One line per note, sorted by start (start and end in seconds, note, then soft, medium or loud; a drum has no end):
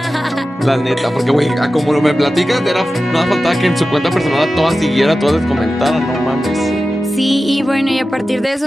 0.00 4.40 B2 medium
0.00 0.23 B2 medium
0.00 0.63 C#4 medium
0.00 1.41 E4 medium
0.00 shaker medium
0.09 4.40 F#3 medium
0.32 0.49 C#4 medium
0.32 0.39 E5 medium
0.61 0.81 B2 medium
0.61 1.22 E4 loud
0.61 0.78 F#4 medium
0.61 0.68 F#4 medium
0.61 shaker medium
0.76 0.80 B4 medium
0.84 5.33 C#4 medium
0.90 1.18 B4 medium
0.90 1.01 D#5 medium
1.19 1.39 B2 medium
1.19 1.47 B3 medium
1.19 1.80 B3 loud
1.19 1.30 B4 medium
1.19 shaker medium
1.34 1.45 B4 medium
1.48 1.65 B3 medium
1.48 1.56 B4 medium
1.78 1.98 B2 medium
1.78 2.39 D#4 loud
1.78 shaker medium
1.85 5.34 C#5 medium
2.07 2.23 C#4 medium
2.07 2.14 E5 medium
2.22 2.31 B2 medium
2.36 2.56 B2 medium
2.36 2.98 C#4 medium
2.36 2.53 F#4 medium
2.36 2.43 F#4 medium
2.36 shaker medium
2.51 2.55 B4 medium
2.65 2.93 B4 medium
2.65 2.76 D#5 medium
2.94 3.14 B2 medium
2.94 3.22 B3 medium
2.94 3.56 F#4 loud
2.94 3.05 B4 medium
2.94 shaker medium
3.10 3.20 B4 medium
3.24 3.40 B3 medium
3.24 3.31 B4 medium
3.53 3.73 B2 medium
3.53 4.14 C#4 loud
3.53 shaker medium
3.82 3.98 C#4 medium
3.82 3.89 E5 medium
3.97 mid tom medium
4.11 4.31 B2 medium
4.11 4.73 E4 loud
4.11 4.28 F#4 medium
4.11 4.18 F#4 loud
4.11 shaker medium
4.26 4.30 B4 medium
4.40 6.73 E3 medium
4.40 4.68 F#4 loud
4.40 4.51 D#5 medium
4.55 4.65 E2 medium
4.55 mid tom medium
4.70 4.89 E2 medium
4.70 4.97 G#3 medium
4.70 5.30 G#3 medium
4.70 4.80 B4 medium
4.70 shaker medium
4.84 4.94 B4 medium
4.98 5.15 G#3 medium
4.98 5.06 B4 loud
5.06 6.73 B3 medium
5.06 6.74 F#4 medium
5.28 5.48 E2 medium
5.28 5.86 B3 loud
5.28 shaker medium
5.47 6.74 G#4 medium
5.57 5.73 B3 medium
5.57 5.64 E5 medium
5.86 6.06 E2 medium
5.86 6.47 B3 loud
5.86 6.02 E4 medium
5.86 5.93 F#4 loud
5.86 shaker medium
6.01 6.05 B4 medium
6.15 6.42 F#4 medium
6.15 6.25 D#5 medium
6.44 6.64 E2 medium
6.44 6.71 G#3 medium
6.44 6.74 D#4 loud
6.44 6.55 B4 medium
6.44 shaker medium
6.58 6.69 B4 medium
6.72 6.89 G#3 medium
7.30 7.47 C#4 medium
7.59 7.76 D#4 medium
7.89 8.17 E4 medium
8.18 8.45 G#3 medium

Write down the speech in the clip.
la neta, porque, güey, a como lo me platicas, era, no faltaba que en su cuenta personal a todas siguiera, a todas les comentara, no mames. Sí, y bueno, y a partir de eso...